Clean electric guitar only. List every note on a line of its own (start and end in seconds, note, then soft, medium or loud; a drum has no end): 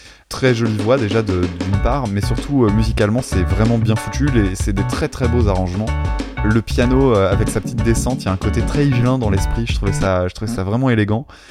1.73 1.93 D4 medium
1.73 1.94 A4 medium
1.73 1.94 C#5 medium
1.73 1.94 F#5 medium
2.05 muted clean electric guitar stroke soft
2.23 2.35 D4 soft
2.23 2.35 A4 soft
2.23 2.35 C#5 medium
2.23 2.36 F#5 medium
2.36 muted clean electric guitar stroke soft
2.67 2.84 D4 medium
2.67 2.85 A4 medium
2.67 2.85 C#5 medium
2.67 2.85 F#5 medium
2.86 muted clean electric guitar stroke soft
3.00 muted clean electric guitar stroke soft
3.18 muted clean electric guitar stroke soft
3.32 3.48 D4 medium
3.32 3.49 A4 medium
3.32 3.49 C#5 medium
3.32 3.49 F#5 medium
3.50 3.64 D4 medium
3.50 3.63 A4 medium
3.50 3.63 C#5 medium
3.50 3.63 F#5 medium
3.82 muted clean electric guitar stroke soft
3.96 4.16 D4 medium
3.96 4.13 A4 medium
3.96 4.13 C#5 medium
3.96 4.13 F#5 medium
4.14 muted clean electric guitar stroke soft
4.27 4.47 D4 medium
4.27 4.48 A4 medium
4.27 4.48 C#5 medium
4.27 4.48 F#5 medium
4.60 muted clean electric guitar stroke soft
4.77 4.90 D4 medium
4.77 4.91 A4 soft
4.77 4.90 C#5 medium
4.77 4.90 F#5 medium
5.23 5.39 D4 medium
5.23 5.40 A4 medium
5.23 5.40 C#5 medium
5.23 5.40 F#5 medium
5.56 muted clean electric guitar stroke soft
5.74 muted clean electric guitar stroke soft
5.88 6.04 D4 medium
5.88 6.04 A4 medium
5.88 6.04 C#5 medium
5.88 6.05 F#5 medium
6.06 6.18 D4 medium
6.06 6.19 A4 soft
6.06 6.18 C#5 soft
6.06 6.18 F#5 medium
6.37 6.51 D4 medium
6.37 6.51 A4 medium
6.37 6.51 C#5 medium
6.37 6.52 F#5 medium
6.52 muted clean electric guitar stroke soft
6.70 muted clean electric guitar stroke soft
6.84 7.03 D4 medium
6.84 7.04 A4 medium
6.84 7.04 C#5 medium
6.84 7.04 F#5 medium
7.16 muted clean electric guitar stroke soft
7.33 7.47 D4 medium
7.33 7.46 A4 medium
7.33 7.46 C#5 medium
7.33 7.46 F#5 medium
7.80 7.95 D4 medium
7.80 7.96 A4 medium
7.80 7.96 C#5 medium
7.80 7.96 F#5 medium
7.97 muted clean electric guitar stroke soft
8.11 muted clean electric guitar stroke soft
8.29 muted clean electric guitar stroke soft
8.44 8.59 D4 medium
8.44 8.59 A4 medium
8.44 8.59 C#5 medium
8.44 8.59 F#5 medium
8.60 8.73 D4 soft
8.60 8.73 A4 soft
8.60 8.73 C#5 medium
8.60 8.73 F#5 medium
8.92 9.04 D4 medium
8.92 9.04 A4 medium
8.92 9.05 C#5 medium
8.92 9.05 F#5 medium
9.05 muted clean electric guitar stroke soft
9.22 muted clean electric guitar stroke soft
9.37 9.57 D4 medium
9.37 9.58 A4 medium
9.37 9.58 B4 medium
9.37 9.58 F#5 medium
9.69 muted clean electric guitar stroke soft
9.86 9.99 D4 soft
9.86 10.00 A4 soft
9.86 10.00 B4 medium
9.86 9.99 F#5 medium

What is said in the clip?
très jolie voix déjà d'une part, mais surtout musicalement c'est vraiment bien foutu, c'est des très très beaux arrangements. Le piano avec sa petite descente, il y a un côté très higelin dans l'esprit. Je trouvais ça, je trouvais ça vraiment élégant.